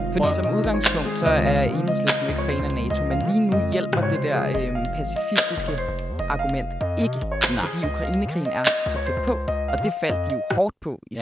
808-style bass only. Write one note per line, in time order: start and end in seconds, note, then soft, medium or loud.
0.00 0.21 F1 loud
0.23 0.45 F2 loud
0.44 0.63 C3 loud
0.64 1.04 G#1 loud
1.26 1.68 C#2 loud
1.67 1.87 F3 loud
2.29 2.51 C#2 loud
2.49 2.59 F2 loud
2.60 2.89 C#2 loud
2.90 3.23 C#2 loud
3.21 3.31 F3 loud
3.52 3.72 F2 loud
3.93 4.13 G#2 loud
4.55 4.97 F1 loud
4.96 5.15 G#1 loud
5.57 5.87 F1 loud
5.88 6.10 F1 loud
6.09 6.19 F2 loud
6.19 6.78 F1 loud
6.81 7.03 F2 loud
7.01 7.21 C3 loud
7.22 7.61 G#1 loud
7.83 8.26 C#2 loud
8.25 8.44 F3 loud
8.86 9.08 C#2 loud
9.07 9.16 F2 loud
9.17 9.47 C#2 loud
9.48 9.80 C#2 loud
9.79 9.88 F3 loud
10.09 10.29 F2 loud
10.51 10.58 G#2 loud